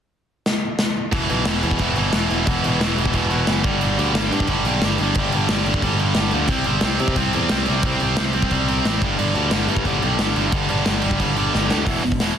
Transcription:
0.46 snare
0.79 snare
1.12 picked electric bass E1, distorted electric guitar E2 B2 E3, kick, crash
1.29 picked electric bass B1, distorted electric guitar E2 B2 E3, crash
1.45 picked electric bass E1, distorted electric guitar E2 B2 E3, snare, crash
1.63 picked electric bass E2, distorted electric guitar E2 B2 E3, crash
1.71 kick
1.79 picked electric bass E1, distorted electric guitar E2 B2 E3, kick, crash
1.96 picked electric bass G1, distorted electric guitar E2 B2 E3, crash
2.13 picked electric bass E1, distorted electric guitar E2 B2 E3, snare, crash
2.30 picked electric bass E1, distorted electric guitar E2 B2 E3, crash
2.47 picked electric bass E1, distorted electric guitar E2 B2 E3, kick, crash
2.63 picked electric bass E1, distorted electric guitar E2 B2 E3, crash
2.80 picked electric bass E1, distorted electric guitar E2 B2 E3, snare, crash
2.97 picked electric bass E1, distorted electric guitar E2 B2 E3, crash
3.06 kick
3.13 picked electric bass E1, distorted electric guitar E2 B2 E3, kick, crash
3.30 distorted electric guitar E2 B2 E3, crash
3.47 picked electric bass F#1, distorted electric guitar E2 B2 E3, snare, crash
3.64 picked electric bass G1, distorted electric guitar G2 D3 G3, kick, crash
3.80 picked electric bass G1, distorted electric guitar G2 D3 G3, crash
3.97 picked electric bass D2, distorted electric guitar G2 D3 G3, crash
4.14 picked electric bass G1, distorted electric guitar G2 D3 G3, snare, crash
4.31 picked electric bass G2, distorted electric guitar G2 D3 G3, crash
4.40 kick
4.47 picked electric bass G1, distorted electric guitar G2 D3 G3, kick, crash
4.65 picked electric bass B1, distorted electric guitar G2 D3 G3, crash
4.82 picked electric bass G1, distorted electric guitar G2 D3 G3, snare, crash
4.98 picked electric bass G1, distorted electric guitar G2 D3 G3, crash
5.14 picked electric bass G1, distorted electric guitar G3, kick, crash
5.19 distorted electric guitar G2 D3
5.32 picked electric bass G1, distorted electric guitar G2 D3 G3, crash
5.49 picked electric bass G1, distorted electric guitar G2 D3 G3, snare, crash
5.65 picked electric bass G1, distorted electric guitar G2 D3 G3, crash
5.74 kick
5.82 picked electric bass G1, distorted electric guitar G2 D3 G3, kick, crash
5.99 distorted electric guitar G2 D3 G3, crash
6.15 picked electric bass G1, distorted electric guitar G2 D3 G3, snare, crash
6.31 picked electric bass D2, distorted electric guitar G2 D3 G3, crash
6.48 picked electric bass C2, distorted electric guitar C3 G3 C4, kick, crash
6.64 picked electric bass G1, distorted electric guitar C3 G3 C4, crash
6.81 picked electric bass C2, distorted electric guitar C3 G3 C4, snare, crash
6.99 picked electric bass C3, distorted electric guitar C3 G3 C4, crash
7.08 kick
7.16 picked electric bass C2, distorted electric guitar C3 G3 C4, kick, crash
7.33 picked electric bass E2, distorted electric guitar C3 G3 C4, crash
7.49 picked electric bass C2, distorted electric guitar C3 G3 C4, snare, crash
7.66 picked electric bass C2, distorted electric guitar C3 G3 C4, crash
7.83 picked electric bass C2, distorted electric guitar C3 G3 C4, kick, crash
8.00 picked electric bass C2, distorted electric guitar C3 G3 C4, crash
8.17 picked electric bass C2, distorted electric guitar C3 G3 C4, snare, crash
8.33 picked electric bass C2, distorted electric guitar C3 G3 C4, crash
8.42 kick
8.51 picked electric bass C2, distorted electric guitar C3 G3 C4, kick, crash
8.68 distorted electric guitar C3 G3 C4, crash
8.85 picked electric bass A1, distorted electric guitar C3 G3 C4, snare, crash
9.02 picked electric bass G1, distorted electric guitar G2 D3 G3, kick, crash
9.18 picked electric bass G1, distorted electric guitar G2 D3 G3, crash
9.34 picked electric bass D2, distorted electric guitar G2 D3 G3, crash
9.51 picked electric bass G1, distorted electric guitar G2 D3 G3, snare, crash
9.68 picked electric bass G2, distorted electric guitar G2 D3 G3, crash
9.77 kick
9.85 picked electric bass G1, distorted electric guitar G2 D3 G3, kick, crash
10.02 picked electric bass B1, distorted electric guitar G2 D3 G3, crash
10.18 picked electric bass G1, distorted electric guitar G2 D3 G3, snare, crash
10.36 picked electric bass G1, distorted electric guitar G2 D3 G3, crash
10.52 picked electric bass G1, distorted electric guitar G2 D3 G3, kick, crash
10.69 picked electric bass G1, distorted electric guitar G2 D3 G3, crash
10.85 picked electric bass G1, distorted electric guitar G2 D3 G3, snare, crash
11.02 picked electric bass G1, distorted electric guitar G2 D3 G3, crash
11.11 kick
11.20 picked electric bass G1, distorted electric guitar G2 D3 G3, kick, crash
11.36 distorted electric guitar G2 D3 G3, crash
11.54 picked electric bass G1, distorted electric guitar G2 D3 G3, snare
11.70 picked electric bass D2, distorted electric guitar G2 D3 G3, snare
11.84 picked electric bass E1, distorted electric guitar E2 B2 E3, kick, open hi-hat
12.03 picked electric bass E1, distorted electric guitar E2 B2
12.12 kick
12.20 picked electric bass E1, distorted electric guitar E2 B2 E3, snare, open hi-hat

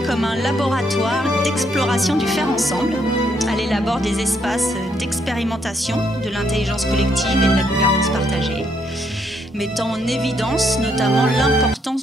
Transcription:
Already playing: double bass section E2, viola section G4
0.08 cello section A3, viola section B3, violin section A4 A5
0.20 cello section G3, viola section G3, violin section G4 G5
0.31 double bass section G2, viola section D3, cello section B3, violin section B4 B5
0.43 viola section G3
0.55 viola section B3
0.66 viola section G3, cello section C4, violin section C5 C6
0.76 viola section D3, cello section D4, violin section D5 D6
0.89 viola section G3
1.00 viola section B3
1.11 viola section G3, cello section E4, violin section E5 E6
1.22 double bass section F#2, viola section D3 A4, cello section D4, violin section D5 D6
1.34 viola section F#3
1.45 viola section A3
1.56 viola section F#3, cello section C4, violin section C5 C6
1.67 double bass section G2, viola section D3 G4, cello section D4, violin section D5 D6
1.80 viola section G3
1.90 cello section G3, viola section B3, violin section G4 G5
2.01 cello section F#3, viola section G3, violin section F#4 F#5
2.13 double bass section D2, viola section D3 F4, cello section G3, violin section G4 G5
2.26 viola section F3
2.37 viola section B3
2.47 viola section F3, cello section A3, violin section A4 A5
2.59 viola section D3, cello section B3, violin section B4 B5
2.71 viola section F3
2.83 viola section B3
2.93 viola section F3, cello section C4, violin section C5 C6
3.04 viola section D3 E4, cello section B3, violin section B4 B5
3.15 viola section E3
3.27 viola section G#3
3.37 viola section E3, cello section A3, violin section A4 A5
3.48 viola section D3, cello section B3, violin section B4 B5
3.61 viola section E3
3.72 viola section G#3, cello section G#3, violin section G#4 G#5
3.83 viola section E3, cello section F3, violin section F4 F5
3.95 double bass section C2, cello section G3, viola section A3 E4, violin section G4 G5
4.30 cello section A3, violin section A4 A5
4.41 double bass section D2, viola section B3 F4, cello section B3, violin section B4 B5
4.89 double bass section E2, cello section G#3, viola section B3 E4, violin section G#4 G#5
5.85 double bass section A1, cello section A2, viola section C5, violin section E5 E6
6.20 violin section C5 C6
6.31 double bass section B1, cello section B2, viola section G#4, violin section E5 E6
6.67 violin section F5 F6
6.78 double bass section C2, cello section C3, viola section C5, violin section E5 E6
7.13 violin section F5 F6
7.22 double bass section C2, cello section C3, viola section E5, violin section G5 G6
7.57 violin section A5 A6
7.68 double bass section D2, cello section D3, viola section D5, violin section B5 B6
8.03 violin section A5 A6
8.14 viola section B4, violin section G5 G6
8.49 violin section F5 F6
8.61 double bass section E1, cello section E2, viola section G#4, violin section E5 E6
9.08 cello section G#2
9.33 cello section E2
9.55 double bass section A1, cello section A2, violin section E5 E6
9.91 violin section C5 C6
10.02 double bass section B1, cello section B2, viola section B4, violin section E5 E6
10.36 violin section F5 F6
10.48 double bass section C2, cello section C3, viola section A4, violin section E5 E6
10.82 violin section F5 F6
10.93 double bass section C3, cello section C4, viola section A4, violin section G5 G6
11.27 violin section A5 A6
11.39 double bass section D2, cello section D3, violin section G5 G6

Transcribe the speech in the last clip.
comme un laboratoire d'exploration du faire ensemble. Elle élabore des espaces d'expérimentation de l'intelligence collective et de la gouvernance partagée, mettant en évidence notamment l'importance